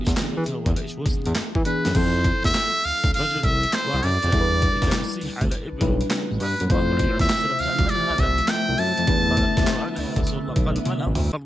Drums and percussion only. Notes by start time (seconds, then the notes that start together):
0.07 kick, snare, closed hi-hat
0.17 snare, clap, closed hi-hat
0.46 closed hi-hat
0.66 kick, closed hi-hat
0.76 closed hi-hat
1.06 kick, closed hi-hat
1.26 closed hi-hat
1.35 snare, clap, closed hi-hat
1.55 kick
1.65 closed hi-hat
1.85 snare, closed hi-hat
1.95 kick, closed hi-hat, crash
2.24 kick, closed hi-hat
2.44 kick, snare, closed hi-hat
2.54 snare, clap, closed hi-hat
2.84 open hi-hat
3.04 kick, closed hi-hat
3.14 closed hi-hat
3.43 kick, closed hi-hat
3.63 closed hi-hat
3.73 snare, clap, closed hi-hat
4.03 open hi-hat
4.23 closed hi-hat
4.32 kick, closed hi-hat
4.62 kick, closed hi-hat
4.82 kick, snare, closed hi-hat
4.92 snare, clap, closed hi-hat
5.21 open hi-hat
5.41 kick, closed hi-hat
5.52 closed hi-hat
5.81 kick, closed hi-hat
6.01 closed hi-hat
6.10 snare, clap, closed hi-hat
6.40 open hi-hat
6.60 closed hi-hat
6.70 kick, closed hi-hat
6.99 kick, closed hi-hat
7.19 kick, snare, closed hi-hat
7.29 snare, clap, closed hi-hat
7.59 open hi-hat
7.79 kick, closed hi-hat
7.89 closed hi-hat
8.18 kick, closed hi-hat
8.38 closed hi-hat
8.48 snare, clap, closed hi-hat
8.78 open hi-hat
8.98 closed hi-hat
9.07 kick, closed hi-hat
9.37 kick, closed hi-hat
9.57 kick, snare, closed hi-hat
9.67 snare, clap, closed hi-hat
9.96 open hi-hat
10.16 kick, closed hi-hat
10.27 closed hi-hat
10.56 kick, closed hi-hat
10.76 closed hi-hat
10.85 closed hi-hat, high tom
11.15 mid tom, open hi-hat